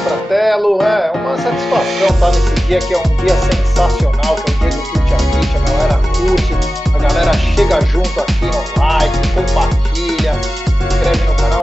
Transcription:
Already playing: F3 A#3 F4 G#4 A#4 D#5 A#5, riser
0.09 closed hi-hat
0.80 F3 A#3 F4 G#4 D#5
1.14 F3 A#3 F4 G#4 D#5, reverse cymbal
1.38 F3 A#3 F4 G#4 F5
1.52 F3 A#3 F4 G#4 C#5
1.75 F3 A#3 F4 G#4 C#5
2.09 F#1 A#3 F4 F#4 C#5 C#6, kick, closed hi-hat, crash, impact, shaker
2.23 A#4, cross-stick, closed hi-hat, shaker
2.33 closed hi-hat, open hi-hat, shaker
2.47 A#5, cross-stick, closed hi-hat, shaker
2.56 kick, snare, closed hi-hat, shaker
2.71 F#1 A#3 F4 F#4 C#5, shaker
2.81 closed hi-hat, open hi-hat, shaker
2.94 closed hi-hat, shaker
3.05 kick, closed hi-hat, shaker
3.18 F#1 A#3 F4 F#4 C#5, shaker
3.28 F#1 A#3 F4 F#4 C#5, closed hi-hat, open hi-hat, shaker
3.42 F#1 A#3 F4 F#4 C#5, closed hi-hat, shaker
3.52 F#1 A#3 F4 F#4 C#5, kick, snare, closed hi-hat, shaker
3.66 shaker
3.76 F#1 A#3 F4 F#4 A#4, closed hi-hat, open hi-hat, shaker
3.90 closed hi-hat, shaker
4.00 kick, closed hi-hat, shaker
4.11 G#4, cross-stick, shaker
4.23 snare, closed hi-hat, open hi-hat, shaker
4.37 cross-stick, closed hi-hat, shaker
4.47 kick, snare, closed hi-hat, shaker
4.61 C#2 C#3 B3 F4 G#4 D#5, shaker
4.71 closed hi-hat, open hi-hat, shaker
4.75 B5
4.85 closed hi-hat, shaker
4.95 C#2 C#3 B3 F4 G#4 D#5, kick, closed hi-hat, shaker
5.09 snare, shaker
5.19 C#2 C#3 B3 F4 G#4 C#5, closed hi-hat, open hi-hat, shaker
5.33 C#2 C#3 B3 F4 G#4 C#5, closed hi-hat, shaker
5.42 kick, snare, closed hi-hat, shaker
5.57 shaker
5.67 D#1 D#3 A#3 D#4 F#4 C#5, open hi-hat, shaker
5.78 D#1 D#3 A#3 D#4 F#4 D#5, closed hi-hat, shaker
5.90 kick, closed hi-hat, shaker
6.04 cross-stick, closed hi-hat, shaker
6.14 closed hi-hat, open hi-hat, shaker
6.28 cross-stick, closed hi-hat, shaker
6.38 D#5, kick, snare, closed hi-hat, shaker
6.52 D#1 D#3 A#3 D#4 F#4 C#5 A#5, shaker
6.62 closed hi-hat, open hi-hat, shaker
6.76 closed hi-hat, shaker
6.86 kick, closed hi-hat, shaker
6.99 D#1 D#3 A#3 D#4 F#4 C#5, shaker
7.09 D#1 D#3 A#3 D#4 F#4 C#5, closed hi-hat, open hi-hat, shaker
7.23 D#1 D#3 A#3 D#4 F#4 C#5, closed hi-hat, shaker
7.33 D#2 F3 A#3 D#4 C#5, kick, snare, closed hi-hat, shaker
7.47 shaker
7.57 F1 F3 A#3 F4 G#4 A#4, closed hi-hat, open hi-hat, shaker
7.71 closed hi-hat, shaker
7.81 kick, closed hi-hat, shaker
7.95 cross-stick, shaker
8.04 snare, closed hi-hat, open hi-hat, shaker
8.11 G#4
8.18 F5, cross-stick, closed hi-hat, shaker
8.28 kick, snare, closed hi-hat, shaker
8.42 F1 F3 A#3 F4 G#4 D#5, shaker
8.52 closed hi-hat, open hi-hat, shaker
8.66 closed hi-hat, shaker
8.76 F1 F3 A#3 F4 G#4 D#5, kick, closed hi-hat, shaker
8.90 snare, shaker
9.00 F1 F3 A#3 F4 G#4 F5, closed hi-hat, open hi-hat, shaker
9.14 F1 F3 A#3 F4 G#4 C#5, closed hi-hat, shaker
9.23 kick, snare, closed hi-hat, shaker
9.37 F1 F3 A#3 F4 G#4 C#5, cross-stick, shaker
9.48 open hi-hat, shaker
9.61 closed hi-hat, shaker
9.71 C#6, kick, closed hi-hat, shaker
9.85 cross-stick, closed hi-hat, shaker
9.95 closed hi-hat, open hi-hat, shaker
10.09 cross-stick, closed hi-hat, shaker
10.18 F#4, kick, snare, closed hi-hat, shaker
10.33 F#1 A#3 F4 F#4 C#5, shaker
10.43 closed hi-hat, open hi-hat, shaker
10.57 closed hi-hat, shaker
10.67 kick, closed hi-hat, shaker
10.80 F#1 A#3 F4 F#4 C#5, shaker
10.90 F#1 A#3 F4 F#4 C#5, closed hi-hat, open hi-hat, shaker
11.04 F#1 A#3 F4 F#4 C#5, closed hi-hat, shaker
11.14 kick, snare, closed hi-hat, shaker
11.28 shaker
11.38 F#1 A#3 F4 F#4 A#4, closed hi-hat, open hi-hat, shaker
11.52 closed hi-hat, shaker

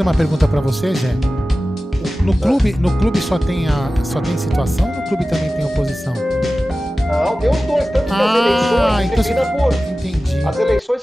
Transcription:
Already playing: F3 A#3 C4 D#4 G4 F5
0.02 D#2
0.13 F#2 D#5, kick, open hi-hat
0.40 G#2 F#3 A#3 C#4 D#4 G#4, kick, closed hi-hat
0.56 G#2
0.68 closed hi-hat
0.94 snare, closed hi-hat
1.11 C3
1.22 F#3 A#3 C#4 D#4 G#4, kick, closed hi-hat
1.38 G#2
1.50 F#2, kick, closed hi-hat
1.77 closed hi-hat
1.93 kick, snare
2.05 snare, closed hi-hat
2.19 F#2
2.32 C#2, kick, open hi-hat
2.60 C2, kick, closed hi-hat
2.73 C2
2.85 E3 A#3 C4 D#4 G#4, closed hi-hat
3.02 kick
3.14 E3 A#3 C4 D#4 G#4, snare, closed hi-hat
3.29 E2
3.41 kick, closed hi-hat
3.56 C3
3.69 A#1, kick, snare
3.83 E3 A#3 C4 D#4 F#4
3.96 A#2, kick
4.10 E3 A#3 C4 D#4 F#4, mid tom
4.23 G#2 E3 A#3 C4 D#4 G#4, snare
4.50 F#2 F#5, floor tom
4.66 floor tom
4.78 F2 F3 G#3 C4 D#4 G4 F5, kick, closed hi-hat
4.93 closed hi-hat
5.06 closed hi-hat
5.20 D#2 D#5, closed hi-hat
5.33 snare, closed hi-hat
5.47 F3 G#3 C4 D#4 G4, closed hi-hat
5.60 F2, open hi-hat
5.76 kick, closed hi-hat
5.87 F2 D5, closed hi-hat
6.04 closed hi-hat
6.13 F3 G#3 C4 D#4 G4 C5, closed hi-hat
6.30 C2, closed hi-hat
6.42 snare, closed hi-hat
6.58 muted upright bass stroke, kick, closed hi-hat
6.69 D#2 F3 G#3 C4 D#4 A#4 G5, open hi-hat
6.85 muted upright bass stroke, closed hi-hat
6.97 D#2 F5, kick, closed hi-hat
7.13 closed hi-hat
7.25 muted upright bass stroke, closed hi-hat
7.39 C2 F3 G#3 C4 D#4 G4 D#5, closed hi-hat
7.52 snare, closed hi-hat
7.68 closed hi-hat
7.79 F2, closed hi-hat
7.93 F3 G#3 C4 D#4 A#4, muted upright bass stroke, kick, snare, closed hi-hat
8.06 F3 D5, closed hi-hat
8.23 closed hi-hat
8.35 C5, closed hi-hat
8.49 F2, closed hi-hat
8.60 F3 G#3 C4 D#4 F4, snare, closed hi-hat
8.77 kick, closed hi-hat
8.88 A#1 G5, open hi-hat
9.04 snare, closed hi-hat
9.15 D#2 F3 A#3 C#4 D#4 G4 F5, kick, closed hi-hat
9.32 closed hi-hat
9.44 closed hi-hat
9.58 C#2 D#5, closed hi-hat
9.71 snare, closed hi-hat
9.86 F3 A#3 C#4 D#4 G4, closed hi-hat
9.97 D#2, open hi-hat
10.13 kick, snare, closed hi-hat
10.24 D#2 C#5, closed hi-hat
10.40 closed hi-hat
10.51 F3 A#3 C#4 D#4 A#4 C5, closed hi-hat
10.67 A#1, closed hi-hat

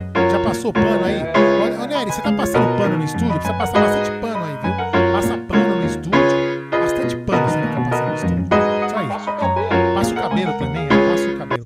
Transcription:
0.15 F#2 F4 F#4 A#4 C#5
0.46 A#2
0.75 C#2 F4 F#4 A#4 C#5
1.05 D#2
1.34 C#2 C#3 F4 G#4 B4 C#5
1.95 D#5 B5
2.09 B4 G#5
2.24 C#2 G#4 F5
2.39 F4 C#5
2.54 B2 F#4 A#4 B4 D#5
2.85 D#3
3.15 F2
3.29 D#5 B5
3.45 F#2 B4 G#5
3.60 A#4 F#5
3.74 G#2 F#4 G#4 B4 D#5
4.35 D#5 B5
4.63 F#2 B4 G#5
4.78 A#4 F#5
4.93 F#2 F4 F#4 A#4 C#5
5.23 A#2
5.53 C#2 F4 F#4 A#4 C#5
5.83 D#2
6.13 C#3 F4 G#4 B4 C#5
6.72 F4 G#4 B4 D#5
7.02 B2
7.32 B2 F#4 A#4 B4 D#5
7.47 D#3
7.62 A#2
7.77 B2
7.91 F#4 A#4 B4 D#5
8.07 D#3
8.22 F2
8.37 F#2
8.51 G#2 F#4 G#4 B4 D#5
8.82 F#5 D#6
8.97 F5 C#6
9.27 D#5 B5
9.41 F#2 C#5 A#5
9.56 B4 G#5
9.71 F#2 F4 F#4 A#4 C#5
10.01 A#2 G#4 F5
10.16 A#4 F#5
10.31 C#2 G#5
10.46 A#4 F#5
10.61 D#2
10.76 G#4 F5
10.90 C#2 C#3 F4 G#4 B4 C#5
11.50 F4 G#4 B4 C#5

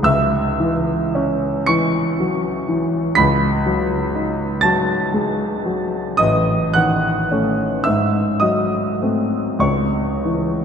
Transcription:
0.03 C#2 E5 E6
0.60 E3
1.15 C#4
1.66 E3 C#6 C#7
2.20 F#3
2.68 E3
3.15 C#2 B5 B6
3.66 F#3
4.15 D#4
4.61 F#3 A5 A6
5.13 G#3
5.66 F#3
6.17 A1 D#5 D#6
6.74 D#3 F#5 F#6
7.31 A3 C#4
7.84 G#2 E5 E6
8.40 F#3 D#5 D#6
9.02 A3 C4
9.59 C#2 C#5 C#6
10.25 E3

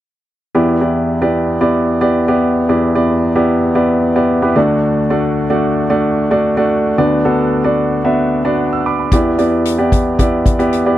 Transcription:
0.55 E2 E3 B3 E4 G4 D5
0.81 B3 E4 G4 D5
1.22 B3 E4 G4 D5
1.61 B3 E4 G4 D5
2.01 B3 E4 G4 D5
2.28 B3 E4 G4 D5
2.69 E2 E3 B3 E4 G4 D5
2.95 B3 E4 G4 D5
3.36 B3 E4 G4 D5
3.75 B3 E4 G4 D5
4.16 B3 E4 G4 D5
4.42 B3 E4 G4 B4
4.56 D2 D3 A3 D4 F#4 D5
5.10 A3 D4 F#4 D5
5.50 A3 D4 F#4 D5
5.90 A3 D4 F#4 D5
6.31 A3 D4 F#4 D5
6.57 A3 D4 F#4 D5
6.98 D2 D3 B3 D4 F#4 D5
7.25 B3 D4 F#4 A4
7.64 B3 D4 F#4 D5
8.04 B3 D4 F#4 E5
8.45 B3 D4 F#4 D5
8.73 E6
8.86 B5 D6
8.99 B5
9.12 E2 E3 B3 E4 G4 D5, kick, closed hi-hat
9.38 B3 E4 G4 D5, closed hi-hat
9.65 closed hi-hat
9.78 B3 E4 G4 D5
9.92 kick, closed hi-hat
10.19 B3 E4 G4 D5, kick, closed hi-hat
10.46 kick, closed hi-hat
10.59 B3 E4 G4 D5, closed hi-hat
10.73 closed hi-hat
10.86 B3 E4 G4 D5

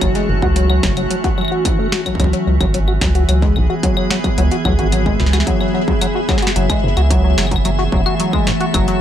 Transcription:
Already playing: E3 A3 C#4 F#4 C#5
0.01 F#1 F#3, kick, closed hi-hat, claves
0.15 G#3, closed hi-hat
0.29 F#1 F#2
0.42 C#2 F#4, kick
0.56 F#3, closed hi-hat
0.70 F#3, claves
0.83 F#1 F#3, kick, snare
0.97 F#3, closed hi-hat, claves
1.11 F#3, closed hi-hat
1.24 F#4, kick, closed hi-hat
1.38 F#3, claves
1.41 claves
1.45 claves
1.48 F#4, claves
1.65 E3, kick, closed hi-hat, claves
1.79 A3
1.92 F#4, snare
2.06 F#3, kick, closed hi-hat, claves
2.15 kick
2.20 C#2 F#3, kick, closed hi-hat, claves
2.24 kick
2.33 F#3, closed hi-hat
2.47 C#2 F#3
2.61 G#1 F#3, kick, closed hi-hat, claves
2.65 G#4
2.70 B3
2.74 F#3, closed hi-hat
2.88 F#4, claves
3.01 C#2 F#3, kick, snare
3.15 F#4, closed hi-hat
3.29 C#2 F#3, closed hi-hat, claves
3.42 G#3, kick
3.56 B1 F#2, claves
3.70 F#4
3.83 F#3, kick, closed hi-hat
3.97 F#3, claves
4.11 F#3, snare
4.16 E5
4.24 F#3, kick, closed hi-hat, claves
4.38 C#2 F#3, closed hi-hat
4.51 F#4, closed hi-hat
4.65 C#2 F#3, kick, claves
4.79 G#1 F#4, closed hi-hat
4.92 F#3, closed hi-hat, claves
5.06 G#3, kick
5.20 C#2 F#2, snare
5.26 snare
5.33 F#4, snare, closed hi-hat, claves
5.40 snare
5.47 F#3, kick, closed hi-hat
5.61 F#3, claves
5.74 F#3
5.88 F#3, kick
6.01 F#3, closed hi-hat, claves
6.15 F#4
6.29 F#3, kick, snare, claves
6.38 snare
6.42 F#4, closed hi-hat
6.47 snare
6.56 F#1 F#3, closed hi-hat
6.70 G#3, kick, closed hi-hat, claves
6.83 F#1 F#2 A3
6.97 C#2 F#4, closed hi-hat, claves
7.11 F#3, kick, closed hi-hat
7.24 F#3
7.38 F#1 F#3, snare, claves
7.47 claves
7.51 F#3, kick, closed hi-hat
7.56 claves
7.63 F#1 F#3 F#4, closed hi-hat, claves
7.79 F#4
7.92 E1 F#3, kick
8.06 F#4, claves
8.20 F#3, closed hi-hat
8.33 G#3, kick, claves
8.47 F#2, snare
8.60 F#4, closed hi-hat
8.74 F#1 F#3, kick, closed hi-hat, claves
8.88 F#3, closed hi-hat

